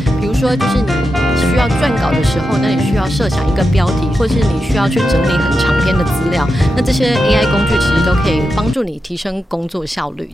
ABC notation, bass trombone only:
X:1
M:4/4
L:1/16
Q:"Swing 16ths" 1/4=110
K:Cm
V:1 name="Bass trombone" clef=bass
z4 G,,2 F,,2 F,,3 E,, C,,3 E,, | C,,6 z8 z2 | z4 C,2 B,,2 B,,3 G,, F,,3 z | z4 C,2 B,,2 B,,3 G,, E,,3 z |]